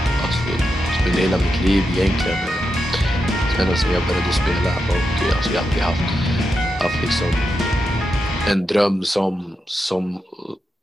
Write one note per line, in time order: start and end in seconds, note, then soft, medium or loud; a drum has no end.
0.06 0.18 C#2 loud
0.06 0.19 C#3 medium
0.06 0.19 G#3 loud
0.06 0.56 A#4 medium
0.06 kick loud
0.06 crash loud
0.20 0.45 D#1 medium
0.20 0.42 D#2 medium
0.20 0.42 A#2 medium
0.33 crash medium
0.46 0.59 D#1 medium
0.46 0.59 D#2 medium
0.46 0.60 A#2 medium
0.59 0.97 D#1 loud
0.59 1.00 D#2 loud
0.59 1.00 A#2 loud
0.59 1.00 D#3 loud
0.59 0.78 C#5 medium
0.59 kick loud
0.59 crash loud
0.79 0.87 C#5 medium
0.86 1.92 D#5 medium
0.86 crash medium
1.00 1.25 B1 loud
1.00 1.26 B2 medium
1.00 1.27 F#3 medium
1.00 1.27 B3 loud
1.00 kick loud
1.00 snare soft
1.13 snare loud
1.13 crash medium
1.25 1.39 D#1 medium
1.25 1.40 D#2 medium
1.25 1.41 A#2 medium
1.40 1.53 D#1 loud
1.40 1.54 D#2 medium
1.40 1.54 A#2 loud
1.40 kick loud
1.40 crash medium
1.54 1.66 D#1 medium
1.54 1.68 D#2 medium
1.54 1.68 A#2 medium
1.66 1.79 F#1 medium
1.66 1.80 F#2 loud
1.66 1.81 C#3 loud
1.66 kick loud
1.66 crash medium
1.80 1.92 D#1 medium
1.80 1.94 D#2 medium
1.80 1.95 A#2 medium
1.92 2.06 D#1 medium
1.92 2.08 D#2 medium
1.92 2.09 A#2 medium
1.92 crash medium
2.07 2.20 D#1 loud
2.07 2.21 D#2 loud
2.07 2.22 A#2 loud
2.07 kick loud
2.20 2.47 F#5 loud
2.20 kick loud
2.20 crash medium
2.47 2.76 D#5 loud
2.47 crash medium
2.60 2.73 D#1 medium
2.60 2.75 D#2 medium
2.60 2.75 A#2 medium
2.74 2.99 D#1 medium
2.74 2.98 D#2 medium
2.74 2.98 A#2 medium
2.74 3.04 C#5 medium
2.74 crash medium
3.00 3.14 D#1 loud
3.00 3.16 D#2 medium
3.00 kick loud
3.00 crash medium
3.04 3.16 A#2 medium
3.04 3.23 B4 medium
3.14 3.27 D#1 medium
3.14 3.30 D#2 medium
3.14 3.30 A#2 medium
3.23 3.30 G#4 medium
3.28 3.41 G#1 loud
3.28 3.42 G#2 loud
3.28 3.43 D#3 loud
3.28 snare loud
3.28 crash medium
3.32 3.72 A#4 medium
3.42 3.55 D#1 medium
3.42 3.56 D#2 loud
3.42 3.56 A#2 medium
3.42 kick loud
3.54 3.68 D#1 medium
3.54 3.69 D#2 medium
3.54 crash medium
3.58 3.70 A#2 medium
3.69 3.81 D#1 medium
3.69 3.83 D#2 medium
3.69 3.83 A#2 medium
3.69 4.12 G#4 medium
3.81 3.94 G#1 loud
3.81 3.96 G#2 loud
3.81 3.96 D#3 loud
3.81 kick loud
3.81 crash medium
3.95 4.33 D#1 loud
3.95 4.36 D#2 medium
3.95 4.37 A#2 medium
3.95 4.37 D#3 medium
4.09 crash medium
4.13 4.39 G#4 medium
4.36 4.49 C#2 loud
4.36 4.50 C#3 medium
4.36 4.51 G#3 loud
4.36 kick loud
4.36 crash medium
4.40 4.94 A#4 medium
4.49 4.75 D#1 medium
4.49 4.72 D#2 medium
4.49 4.73 A#2 medium
4.64 crash medium
4.78 4.90 D#1 medium
4.78 4.91 D#2 medium
4.78 4.91 A#2 medium
4.91 5.28 D#1 medium
4.91 5.31 D#2 medium
4.91 5.31 A#2 loud
4.91 5.31 D#3 loud
4.91 kick loud
4.91 crash medium
4.95 5.20 C#5 medium
5.18 6.23 D#5 medium
5.18 crash medium
5.31 5.56 B1 loud
5.31 5.58 B2 medium
5.31 5.58 F#3 medium
5.31 5.58 B3 medium
5.31 kick loud
5.31 snare soft
5.45 snare loud
5.45 crash medium
5.59 5.71 D#1 medium
5.59 5.71 D#2 medium
5.59 5.71 A#2 medium
5.71 5.84 D#1 medium
5.71 5.84 D#2 medium
5.71 5.85 A#2 loud
5.71 kick loud
5.71 crash medium
5.85 5.98 D#1 medium
5.85 5.99 D#2 medium
5.85 5.99 A#2 medium
5.98 6.10 F#1 medium
5.98 6.12 F#2 medium
5.98 6.12 C#3 loud
5.98 high tom medium
6.10 6.24 D#1 medium
6.10 6.24 D#2 medium
6.10 6.24 A#2 medium
6.10 mid tom medium
6.25 6.37 D#1 medium
6.25 6.37 D#2 medium
6.25 6.38 A#2 medium
6.25 mid tom medium
6.38 6.51 D#1 loud
6.38 6.51 D#2 medium
6.38 6.52 A#2 loud
6.38 snare medium
6.52 kick loud
6.52 crash medium
6.57 6.80 F#5 loud
6.79 7.08 D#5 loud
6.79 crash medium
6.93 7.05 D#1 medium
6.93 7.04 D#2 medium
6.93 7.05 A#2 medium
7.06 7.31 D#1 medium
7.06 7.27 D#2 medium
7.06 7.28 A#2 medium
7.06 7.32 C#5 loud
7.06 crash medium
7.32 7.46 D#1 loud
7.32 7.46 D#2 medium
7.32 7.46 A#2 medium
7.32 7.60 B4 medium
7.32 kick loud
7.32 crash medium
7.46 7.59 D#1 medium
7.46 7.61 D#2 medium
7.46 7.60 A#2 medium
7.46 snare soft
7.59 7.72 G#1 medium
7.59 7.73 G#2 medium
7.59 7.73 D#3 loud
7.59 8.01 A#4 loud
7.59 snare loud
7.59 crash medium
7.73 7.86 D#1 medium
7.73 7.86 D#2 loud
7.73 7.86 A#2 loud
7.73 kick loud
7.86 8.00 D#1 medium
7.86 8.00 D#2 medium
7.86 8.00 A#2 medium
7.86 crash medium
8.01 8.13 D#1 medium
8.01 8.14 D#2 medium
8.01 8.14 A#2 medium
8.01 8.40 G#4 medium
8.13 8.26 G#1 medium
8.13 8.27 G#2 loud
8.13 8.27 D#3 loud
8.13 kick loud
8.13 crash medium
8.27 8.52 D#1 loud
8.27 8.52 D#2 medium
8.27 8.52 A#2 medium
8.27 8.52 D#3 medium
8.40 8.52 G#4 medium
8.40 crash medium